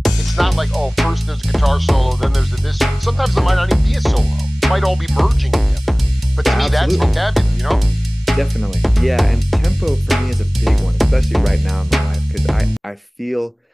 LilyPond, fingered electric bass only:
\new Staff \with { instrumentName = "Fingered electric bass" } { \clef bass \time 4/4 \key a \mixolydian \tempo 4 = 132 a,,4 a,,4 a,,4 a,,8 e,8 | fis,,4 fis,,8 fis,,8 fis,,8 fis,,8 b,,8 a,,8 | d,4 d,4 d,4 d,8 cis,8 | c,4 c,8 c,8 c,8 c,8 e,8 gis,,8 |
a,,4 a,,4 a,,4 a,,8 e,8 | fis,,4 fis,,8 fis,,8 fis,,8 fis,,8 b,,8 a,,8 | d,4 d,4 d,4 d,8 a,8 | }